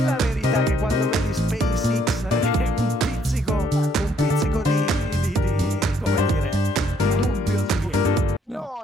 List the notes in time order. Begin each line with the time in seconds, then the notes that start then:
Already playing: C3 C4 D#4 G4 A#4 D#5
0.08 shaker
0.20 C2, kick, snare, clap, closed hi-hat, shaker
0.32 shaker
0.43 C3 C4 D#4 G4 A#4 D#5, open hi-hat, shaker
0.55 C3 C4 D#4 G4 A#4 D#5, shaker
0.67 C2, kick, closed hi-hat, shaker
0.78 shaker
0.90 C3 C4 D#4 G4 A#4 D#5, open hi-hat, shaker
1.02 shaker
1.14 G1, kick, snare, clap, closed hi-hat, shaker
1.26 shaker
1.37 A1, open hi-hat, shaker
1.49 shaker
1.60 A#1 A#3 D4 F4 A4 D5, kick, closed hi-hat, shaker
1.72 shaker
1.84 A#2, open hi-hat, shaker
1.96 shaker
2.08 A#1, kick, snare, clap, closed hi-hat, shaker
2.19 shaker
2.31 A#2 A#3 D4 F4 A4 D5, open hi-hat, shaker
2.42 A#2 A#3 D4 F4 A4 F5, shaker
2.54 A#1, kick, closed hi-hat, shaker
2.66 shaker
2.78 A#2, open hi-hat, shaker
2.90 shaker
3.01 A#1, kick, snare, clap, closed hi-hat, shaker
3.13 shaker
3.25 C2, open hi-hat, shaker
3.36 shaker
3.48 D2 D4 G4 A4, kick, closed hi-hat, shaker
3.60 shaker
3.72 D3, open hi-hat, shaker
3.83 shaker
3.95 D2, kick, snare, clap, closed hi-hat, shaker
4.07 shaker
4.18 D3 D4 G4 A4, open hi-hat, shaker
4.30 D3 D4 G4 A4, shaker
4.42 D2, kick, closed hi-hat, shaker
4.54 shaker
4.65 D3 D4 G4 C5, open hi-hat, shaker
4.77 shaker
4.89 G1, kick, snare, clap, closed hi-hat, shaker
5.01 shaker
5.12 F1, open hi-hat, shaker
5.24 shaker
5.35 G1 D4 G4 A#4, kick, closed hi-hat, shaker
5.47 shaker
5.59 G2, open hi-hat, shaker
5.71 shaker
5.82 G1, kick, snare, clap, closed hi-hat, shaker
5.94 shaker
6.06 G2 D4 G4 A#4, open hi-hat, shaker
6.17 G2 D4 G4 C5, shaker
6.29 G1, kick, closed hi-hat, shaker
6.41 shaker
6.53 G2, open hi-hat, shaker
6.65 shaker
6.76 F1, kick, snare, clap, closed hi-hat, shaker
6.88 shaker
6.99 G1 G3 A#3 D4 F4 A#4, open hi-hat, shaker
7.11 shaker
7.23 kick, closed hi-hat, shaker
7.35 shaker
7.47 G2, open hi-hat, shaker
7.58 shaker
7.70 G1, kick, snare, clap, closed hi-hat, shaker
7.82 shaker
7.93 G2 G3 A#3 D4 F4 A#4, open hi-hat, shaker
8.05 G2 G3 A#3 D4 F4 A4, shaker
8.17 G1, kick, closed hi-hat, shaker
8.29 shaker